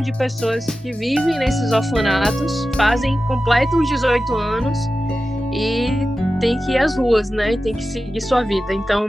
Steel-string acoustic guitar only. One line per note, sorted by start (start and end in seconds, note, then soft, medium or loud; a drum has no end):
0.00 0.67 A2 medium
0.00 0.39 E4 medium
0.39 3.51 E4 medium
0.68 muted steel-string acoustic guitar stroke medium
1.17 2.24 E3 medium
1.48 2.73 C#4 medium
1.96 3.00 B4 medium
2.25 muted steel-string acoustic guitar stroke medium
2.74 3.00 C#4 medium
3.04 3.81 A2 medium
3.53 6.66 E4 soft
3.83 muted steel-string acoustic guitar stroke medium
4.31 5.38 E3 medium
4.61 5.86 C#4 medium
5.09 6.14 C#5 medium
5.38 muted steel-string acoustic guitar stroke medium
5.87 6.13 C#4 soft
6.18 6.96 F#3 medium
6.66 8.98 F#4 medium
6.96 muted steel-string acoustic guitar stroke medium
7.44 8.50 C#3 medium
7.75 8.98 E4 medium
8.23 8.98 A4 medium
8.52 muted steel-string acoustic guitar stroke medium